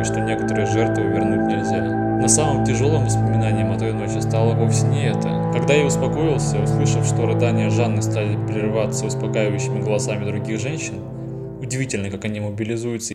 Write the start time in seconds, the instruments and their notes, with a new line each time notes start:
Already playing: synth drone A1 A2, ambient pad A3 E4 B4 E5 G5, synth texture G4
4.08 bass clarinet D3
5.11 bass clarinet E3
6.15 bass clarinet D3
7.21 bass clarinet E3
8.25 synth drone A1 A2, bass clarinet C3, ambient pad A3
8.42 ambient pad E4
8.58 ambient pad B4
8.73 ambient pad C5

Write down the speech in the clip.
и что некоторые жертвы вернуть нельзя. Но самым тяжелым воспоминанием о той ночи стало вовсе не это. Когда я успокоился, услышав, что рыдания Жанны стали прерываться успокаивающими голосами других женщин, Удивительно, как они мобилизуются